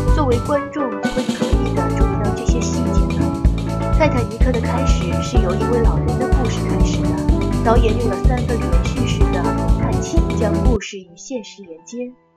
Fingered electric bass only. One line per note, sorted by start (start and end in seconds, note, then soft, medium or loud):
0.00 0.40 G1 loud
1.53 2.32 A1 medium
2.48 3.28 E2 loud
3.45 4.24 A1 loud
4.41 5.20 E2 loud
5.37 6.16 D2 loud
6.33 7.12 A1 loud
7.29 8.08 G1 loud
8.25 8.44 D2 loud
8.49 8.70 C#2 medium
8.73 8.95 B1 medium
8.97 9.18 A1 medium
9.21 10.00 A1 medium
10.18 10.76 E2 loud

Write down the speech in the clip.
作为观众，就会格意的注意到这些细节了。泰坦尼克的开始是由一位老人的故事开始的，导演用了三个连续式的蒙太奇，将故事与现实连接。